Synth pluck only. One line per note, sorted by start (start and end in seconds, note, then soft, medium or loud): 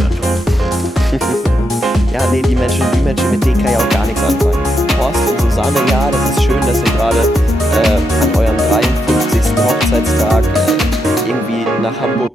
0.10 0.18 F4 medium
0.35 0.42 C4 medium
0.47 0.55 G#4 loud
0.72 0.79 G#5 medium
0.84 0.95 F4 medium
0.96 1.04 G#3 medium
1.21 1.26 F4 medium
1.33 1.41 G#4 medium
1.58 1.65 G#3 medium
1.70 1.78 G#5 medium
1.95 2.02 G#3 medium
2.07 2.15 F4 medium
2.32 2.39 C4 medium
2.44 2.52 G#4 loud
2.69 2.80 G#3 loud
2.81 2.88 G#5 medium
2.93 3.01 F4 medium
3.05 3.13 G#3 medium
3.18 3.29 C4 medium
3.30 3.38 G#3 medium
3.55 3.62 G#3 medium
3.67 3.74 G#5 medium
3.91 3.99 G#3 medium
4.04 4.11 F4 medium
4.28 4.36 C#4 medium
4.41 4.48 G#4 loud
4.65 4.73 G#5 medium
4.77 4.89 F4 medium
4.90 4.97 G#3 medium
5.14 5.19 F4 medium
5.27 5.34 G#4 medium
5.51 5.59 G#3 medium
5.64 5.71 G#5 medium
5.88 5.96 G#3 medium
6.01 6.08 F4 medium
6.25 6.33 C#4 medium
6.37 6.45 G#4 loud
6.62 6.70 G#5 medium
6.74 6.86 F4 medium
6.87 6.94 G#3 medium
7.11 7.16 F4 medium
7.23 7.31 G#4 medium
7.48 7.56 A#3 medium
7.60 7.68 D#5 medium
7.85 7.92 A#3 medium
7.97 8.05 D#4 medium
8.22 8.29 C#4 medium
8.34 8.42 F#4 loud
8.59 8.66 D#5 medium
8.71 8.82 D#4 medium
8.83 8.91 A#3 medium
9.08 9.12 D#4 medium
9.20 9.28 F#4 medium
9.45 9.52 A#3 medium
9.57 9.65 D#5 medium
9.82 9.89 A#3 medium
9.94 10.01 D#4 medium
10.19 10.26 C#4 medium
10.31 10.38 F#4 loud
10.55 10.63 D#5 medium
10.68 10.79 D#4 medium
10.80 10.88 A#3 medium
11.04 11.09 D#4 medium
11.17 11.24 F#4 medium
11.41 11.49 G#3 medium
11.54 11.61 C#5 medium
11.78 11.86 G#3 medium
11.91 11.98 C#4 medium
12.15 12.23 A#3 medium